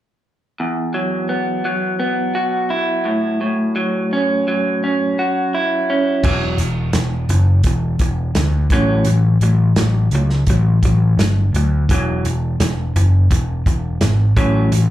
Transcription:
0.60 2.36 E2 medium
0.94 1.65 F#3 medium
1.29 1.98 B3 medium
1.65 3.75 F#3 medium
2.00 3.06 B3 medium
2.35 5.19 F#4 medium
2.70 3.79 E4 medium
3.05 3.40 A2 medium
3.41 5.18 A2 medium
3.76 4.47 F#3 medium
4.13 4.82 C#4 medium
4.48 6.23 F#3 medium
4.84 5.89 C#4 medium
5.19 6.24 F#4 medium
5.54 6.24 E4 medium
5.90 6.24 C#4 medium
6.23 6.54 E1 medium
6.23 6.57 E2 medium
6.23 6.57 E3 medium
6.23 6.57 F#3 medium
6.23 kick medium
6.23 crash medium
6.58 6.89 E1 medium
6.58 6.91 E2 medium
6.58 6.92 E3 medium
6.58 closed hi-hat medium
6.93 7.24 E1 medium
6.93 7.26 E2 medium
6.93 7.27 E3 medium
6.93 snare medium
6.93 closed hi-hat medium
7.29 7.60 F#1 medium
7.29 7.62 E2 medium
7.29 7.62 E3 medium
7.29 closed hi-hat medium
7.63 7.95 E1 medium
7.63 7.97 E2 medium
7.63 7.98 E3 medium
7.63 kick medium
7.63 closed hi-hat medium
7.99 8.30 E1 medium
7.99 8.32 E2 medium
7.99 8.33 E3 medium
7.99 kick medium
7.99 closed hi-hat medium
8.35 8.66 D2 medium
8.35 8.68 E2 medium
8.35 8.68 E3 medium
8.35 snare medium
8.35 closed hi-hat medium
8.70 9.01 A1 medium
8.70 9.05 A2 medium
8.70 9.05 F#3 medium
8.70 9.05 C#4 medium
8.70 kick medium
8.70 closed hi-hat medium
9.05 9.36 A1 medium
9.05 9.38 A2 medium
9.05 9.38 F#3 medium
9.05 closed hi-hat medium
9.41 9.72 A1 medium
9.41 9.74 A2 medium
9.41 9.74 F#3 medium
9.41 closed hi-hat medium
9.76 10.07 A1 medium
9.76 10.09 A2 medium
9.76 10.10 F#3 medium
9.76 snare loud
9.76 closed hi-hat medium
10.11 10.42 C#2 medium
10.11 10.45 A2 medium
10.11 10.45 F#3 medium
10.11 closed hi-hat soft
10.30 snare soft
10.47 10.78 A1 medium
10.47 10.80 A2 medium
10.47 10.80 F#3 medium
10.47 kick medium
10.47 closed hi-hat medium
10.83 11.13 A1 medium
10.83 11.16 A2 medium
10.83 11.16 F#3 medium
10.83 kick medium
10.83 closed hi-hat soft
11.18 11.48 G1 medium
11.18 11.51 A2 medium
11.18 11.51 F#3 medium
11.18 snare medium
11.18 closed hi-hat medium
11.53 11.84 D2 medium
11.53 11.86 A2 medium
11.53 11.87 F#3 medium
11.53 closed hi-hat medium
11.89 12.19 E1 medium
11.89 12.23 E2 medium
11.89 12.23 E3 medium
11.89 12.23 F#3 medium
11.89 kick medium
11.89 closed hi-hat medium
12.24 12.55 E1 medium
12.24 12.57 E2 medium
12.24 12.57 E3 medium
12.24 closed hi-hat medium
12.60 12.90 E1 medium
12.60 12.92 E2 medium
12.60 12.93 E3 medium
12.60 snare medium
12.60 closed hi-hat medium
12.96 13.26 F#1 medium
12.96 13.27 E2 medium
12.96 13.28 E3 medium
12.96 closed hi-hat medium
13.30 13.61 E1 medium
13.30 13.63 E2 medium
13.30 13.63 E3 medium
13.30 kick medium
13.30 closed hi-hat medium
13.66 13.97 E1 medium
13.66 13.98 E2 medium
13.66 13.98 E3 medium
13.66 kick medium
13.66 closed hi-hat medium
14.01 14.32 G#1 medium
14.01 14.33 E2 medium
14.01 14.33 E3 medium
14.01 snare medium
14.01 closed hi-hat medium
14.37 14.67 A1 medium
14.37 14.70 A2 medium
14.37 14.70 F#3 medium
14.37 14.70 C#4 medium
14.37 kick medium
14.37 closed hi-hat medium
14.72 14.91 A1 medium
14.72 14.91 A2 medium
14.72 14.91 F#3 medium
14.72 closed hi-hat medium

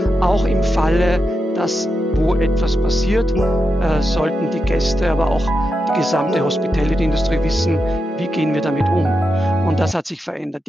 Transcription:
0.00 2.91 F#3 medium
0.00 3.35 A3 medium
0.00 3.35 E4 medium
0.00 2.92 F#4 medium
0.00 3.35 F#4 medium
0.00 2.93 G#4 medium
0.00 2.94 A4 medium
0.00 1.29 C#5 medium
0.00 2.95 E5 medium
0.06 1.26 F#1 loud
1.30 3.36 B4 medium
2.14 3.35 F#1 loud
3.35 4.19 F#1 loud
3.35 6.25 F#3 medium
3.35 6.27 A3 medium
3.35 6.27 C#4 medium
3.35 6.25 F#4 medium
3.35 6.26 G#4 medium
3.35 7.93 B4 medium
3.35 9.92 G#5 medium
3.40 6.27 B4 medium
3.40 5.44 C#5 medium
3.40 5.45 E5 medium
4.64 5.67 F#1 loud
5.47 5.70 G#5 medium
5.47 5.70 B5 medium
5.72 5.88 E5 medium
5.72 5.88 G#5 medium
5.89 6.12 D#5 medium
5.89 6.12 F#5 medium
6.13 6.53 C#5 medium
6.13 6.33 E5 medium
6.27 9.58 F#3 medium
6.27 9.92 A3 medium
6.27 9.92 E4 medium
6.27 9.59 F#4 medium
6.27 9.59 G#4 medium
6.31 9.60 A4 medium
6.31 9.61 B4 medium
6.31 9.21 E5 medium
6.72 7.57 F#1 loud
7.56 7.81 F#2 medium
7.80 7.96 F#1 medium
7.97 9.92 C#5 medium
8.81 9.92 F#2 loud
8.81 9.03 G#5 medium
9.05 9.21 F#5 medium
9.22 9.92 E5 medium

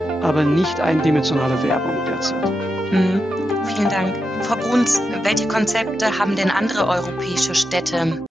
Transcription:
0.00 0.95 F2 soft
0.00 0.42 C4 soft
0.00 0.18 A4 soft
0.00 0.30 A4 soft
0.00 0.59 D#5 medium
0.09 0.20 F4 medium
0.27 0.66 G4 medium
0.27 0.66 A4 soft
0.27 0.38 D#5 medium
0.45 0.56 C5 medium
0.52 0.90 F4 soft
0.64 0.74 F4 medium
0.64 1.02 F4 soft
0.64 0.97 A5 medium
0.75 1.14 C4 soft
0.81 0.92 D#5 medium
0.99 1.38 C3 soft
0.99 1.10 F4 medium
0.99 1.38 A4 medium
0.99 1.67 G5 medium
1.18 1.28 C5 medium
1.24 1.62 A4 soft
1.35 1.46 C5 medium
1.35 1.73 D5 medium
1.48 1.86 C4 soft
1.53 1.64 F4 medium
1.70 2.10 A4 soft
1.70 1.82 C5 medium
1.70 2.45 C5 medium
1.70 2.38 F5 medium
1.89 2.00 C5 medium
1.96 2.34 F4 soft
2.07 2.18 F4 medium
2.20 2.43 C4 soft
2.25 2.35 D#5 medium
2.43 3.83 G2 medium
2.43 2.53 G4 medium
2.43 3.14 A#4 medium
2.43 3.47 D5 medium
2.60 2.71 A#4 soft
2.67 3.05 G4 soft
2.78 2.89 A#4 soft
2.91 3.29 A#3 soft
2.96 3.07 G4 medium
3.14 3.53 G4 soft
3.14 3.52 A4 medium
3.14 3.25 F5 medium
3.31 3.43 D5 medium
3.39 3.77 D4 soft
3.50 3.61 G4 medium
3.50 3.88 G4 medium
3.50 3.84 G5 medium
3.63 4.01 A#3 soft
3.67 3.78 F5 medium
3.85 4.26 D3 soft
3.85 3.96 G4 medium
3.85 4.23 A#4 medium
3.85 5.27 F5 medium
4.04 4.15 D5 medium
4.12 4.50 G4 soft
4.22 4.61 C5 medium
4.22 4.33 D5 soft
4.36 4.74 A#3 soft
4.40 4.51 G4 medium
4.58 4.99 G4 soft
4.58 4.70 D5 medium
4.58 4.98 D5 medium
4.76 4.88 D5 medium
4.84 5.22 D4 soft
4.95 5.06 G4 medium
4.95 5.32 A#4 soft
5.08 5.32 A#3 soft
5.13 5.24 F5 medium
5.31 6.76 D2 soft
5.31 5.43 D4 medium
5.31 6.07 A4 soft
5.31 6.76 D5 medium
5.49 5.61 F4 soft
5.56 5.96 F4 soft
5.68 5.79 F4 soft
5.81 6.20 C4 soft
5.87 5.98 D4 medium
6.05 6.45 F4 soft
6.05 6.45 G4 soft
6.05 6.16 C5 medium
6.24 6.35 A4 medium
6.31 6.71 D4 soft
6.43 6.54 D4 medium
6.43 6.83 F4 soft
6.56 6.81 C4 soft
6.61 6.73 C5 soft
6.80 8.26 C2 soft
6.80 6.91 C4 medium
6.80 7.93 G4 soft
6.80 7.51 C5 soft
6.99 7.10 G4 soft
7.06 7.46 G4 soft
7.18 7.29 G4 soft
7.32 7.71 C4 soft
7.37 7.48 C4 medium
7.56 7.67 G4 soft
7.56 7.96 G4 soft
7.74 7.85 G4 medium
7.80 8.20 D#4 soft
7.93 8.04 C4 medium
8.05 8.26 C4 soft
8.11 8.22 C5 soft

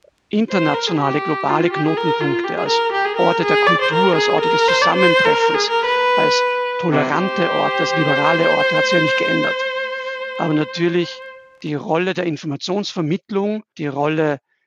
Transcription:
0.50 0.73 C5 medium
0.74 0.87 A#4 medium
0.87 1.00 G#4 medium
1.00 1.48 G4 medium
1.49 1.73 F4 medium
1.72 1.84 G4 medium
1.85 1.97 G#4 medium
1.97 2.21 A#4 medium
2.21 2.44 F4 medium
2.44 2.56 G4 medium
2.57 2.68 G#4 medium
2.68 2.91 A#4 medium
2.92 3.04 G4 medium
3.05 3.17 G#4 medium
3.17 3.42 A#4 medium
3.42 3.68 G#4 loud
3.67 3.80 D5 medium
3.81 3.93 C5 medium
3.93 4.17 A#4 medium
4.15 4.40 G#4 medium
4.41 4.67 A#4 medium
4.68 4.82 C5 medium
4.82 4.96 D5 medium
4.94 5.23 C5 loud
5.25 5.54 A#4 medium
5.54 5.70 G#4 medium
5.70 5.85 A#4 medium
5.85 6.90 B4 medium
6.92 7.16 C3 medium
7.15 8.55 G4 medium
7.15 11.26 C5 medium

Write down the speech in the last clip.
internationale, globale Knotenpunkte, als Orte der Kultur, als Orte des Zusammentreffens, als tolerante Orte, als liberale Orte, hat sich ja nicht geändert. Aber natürlich die Rolle der Informationsvermittlung, die Rolle